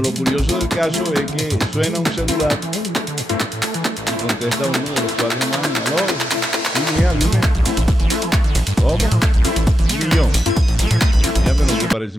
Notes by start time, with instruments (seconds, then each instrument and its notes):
Already playing: riser
0.04 acid bass A3, open hi-hat, shaker
0.16 acid bass E3, closed hi-hat, shaker
0.27 acid bass A3, kick, clap, closed hi-hat, shaker
0.38 acid bass A1, closed hi-hat, shaker
0.49 synth stab A3 C4 E4, acid bass A3, open hi-hat, shaker
0.61 acid bass A1, closed hi-hat, shaker
0.71 acid bass A2, kick, clap, closed hi-hat, shaker
0.83 acid bass E3, closed hi-hat, shaker
0.94 synth stab A3 C4 E4, acid bass A3, open hi-hat, shaker
1.06 acid bass E3, closed hi-hat, shaker
1.16 acid bass A3, kick, clap, closed hi-hat, shaker
1.28 acid bass D3, closed hi-hat, shaker
1.39 acid bass A2, open hi-hat, shaker
1.50 acid bass G2, closed hi-hat, shaker
1.61 acid bass A2, kick, clap, closed hi-hat, shaker
1.73 acid bass A2, closed hi-hat, shaker
1.84 acid bass A3, open hi-hat, shaker
1.95 acid bass E3, closed hi-hat, shaker
2.06 acid bass A3, kick, clap, closed hi-hat, shaker
2.18 acid bass A1, closed hi-hat, shaker
2.28 synth stab A3 C4 E4, acid bass A3, open hi-hat, shaker
2.40 acid bass A1, closed hi-hat, shaker
2.51 acid bass A2, kick, clap, closed hi-hat, shaker
2.62 acid bass E3, closed hi-hat, shaker
2.73 acid bass A3, open hi-hat, shaker
2.85 acid bass E3, closed hi-hat, shaker
2.95 acid bass A3, kick, clap, open hi-hat, shaker
3.07 acid bass D3, closed hi-hat, shaker
3.18 acid bass A2, open hi-hat, shaker
3.29 acid bass G2, synth stab A3 C4 E4, closed hi-hat, shaker
3.40 acid bass A2, kick, clap, closed hi-hat, shaker
3.52 acid bass A2, closed hi-hat, shaker
3.63 acid bass A3, clap, open hi-hat, shaker
3.74 acid bass E3, closed hi-hat, shaker
3.85 acid bass A3, kick, clap, closed hi-hat, shaker
3.97 acid bass A1, closed hi-hat, shaker
4.07 synth stab A3 C4 E4, acid bass A3, clap, open hi-hat, shaker
4.19 acid bass A1, closed hi-hat, shaker
4.30 acid bass A2, kick, clap, closed hi-hat, shaker
4.41 acid bass A2, closed hi-hat, shaker
4.52 acid bass A3, clap, open hi-hat, shaker
4.64 acid bass E3, closed hi-hat, shaker
4.74 acid bass A3, kick, clap, closed hi-hat, shaker
4.86 acid bass A1, closed hi-hat, shaker
4.97 synth stab A3 C4 E4, acid bass A3, clap, open hi-hat, shaker
5.09 acid bass A1, closed hi-hat, shaker
5.19 acid bass A2, synth stab A3 C4 E4, kick, clap, closed hi-hat, shaker
5.31 acid bass A2, clap, closed hi-hat, shaker
5.42 acid bass A3, clap, open hi-hat, shaker
5.53 acid bass E3, clap, closed hi-hat, shaker
5.64 acid bass A2, synth stab A3 C4 E4, kick, clap, closed hi-hat, shaker
5.76 acid bass A2, clap, closed hi-hat, shaker
5.86 acid bass A3, clap, open hi-hat, shaker
5.98 acid bass E3, clap, closed hi-hat, shaker
6.09 acid bass A2, synth stab A3 C4 E4, kick, clap, closed hi-hat, reverse cymbal, shaker
6.20 acid bass A2, clap, closed hi-hat, shaker
6.31 acid bass A2, synth stab A3 C4 E4, clap, open hi-hat, shaker
6.43 acid bass A2, clap, closed hi-hat, shaker
6.53 acid bass A2, synth stab A3 C4 E4, kick, clap, open hi-hat, shaker
6.65 acid bass A2, clap, closed hi-hat, shaker
6.76 acid bass A2, synth stab A3 C4 E4, clap, open hi-hat, shaker
6.88 acid bass A2, clap, closed hi-hat, shaker
6.98 acid bass A2, kick, closed hi-hat, ride, shaker
7.10 analog synth bass A1, acid bass A2, ride, shaker
7.21 analog synth bass A1, acid bass A3, open hi-hat, ride, shaker
7.32 analog synth bass A2, acid bass E3, closed hi-hat, ride, shaker
7.43 acid bass A3, kick, clap, closed hi-hat, ride, shaker
7.55 acid bass A1, analog synth bass C2, ride, shaker
7.65 acid bass A3, synth stab A3 C4 E4, open hi-hat, ride, shaker
7.77 acid bass A1, analog synth bass A1, closed hi-hat, ride, shaker
7.88 acid bass A2, kick, closed hi-hat, ride, shaker
7.99 analog synth bass G1, acid bass E3, ride, shaker
8.10 acid bass A3, synth stab A3 C4 E4, open hi-hat, ride, shaker
8.22 acid bass E3, closed hi-hat, ride, shaker
8.33 acid bass A3, kick, clap, closed hi-hat, ride, shaker
8.44 acid bass D3, ride, shaker
8.55 analog synth bass A1, acid bass A2, open hi-hat, ride, shaker
8.67 acid bass G2, closed hi-hat, ride, shaker
8.77 acid bass A2, kick, closed hi-hat, ride, shaker
8.89 analog synth bass A1, acid bass A2, ride, shaker
9.00 analog synth bass A1, acid bass A3, open hi-hat, ride, shaker
9.11 analog synth bass A2, acid bass E3, closed hi-hat, ride, shaker
9.22 acid bass A3, kick, clap, closed hi-hat, ride, shaker
9.34 acid bass A1, analog synth bass C2, ride, shaker
9.44 acid bass A3, synth stab A3 C4 E4, open hi-hat, ride, shaker
9.56 acid bass A1, analog synth bass A1, closed hi-hat, ride, shaker
9.67 acid bass A2, kick, closed hi-hat, ride, shaker
9.79 analog synth bass G1, acid bass E3, ride, shaker
9.89 acid bass A3, open hi-hat, ride, shaker
10.01 acid bass E3, closed hi-hat, ride, shaker
10.12 acid bass A3, kick, clap, open hi-hat, ride, shaker
10.23 acid bass D3, ride, shaker
10.34 analog synth bass A1, acid bass A2, open hi-hat, ride, shaker
10.46 acid bass G2, synth stab A3 C4 E4, closed hi-hat, ride, shaker
10.57 acid bass A2, kick, closed hi-hat, ride, shaker
10.68 analog synth bass A1, acid bass A2, ride, shaker
10.79 analog synth bass A1, acid bass A3, open hi-hat, ride, shaker
10.91 analog synth bass A2, acid bass E3, closed hi-hat, ride, shaker
11.01 acid bass A3, kick, clap, closed hi-hat, ride, shaker
11.13 acid bass A1, analog synth bass C2, ride, shaker
11.24 synth stab A3 C4 E4, acid bass A3, open hi-hat, ride, shaker
11.35 analog synth bass A1, acid bass A1, closed hi-hat, ride, shaker
11.46 acid bass A2, kick, closed hi-hat, ride, shaker
11.58 analog synth bass G1, acid bass E3, ride, shaker
11.68 synth stab A3 C4 E4, acid bass A3, open hi-hat, ride, shaker
11.80 acid bass E3, closed hi-hat, ride, shaker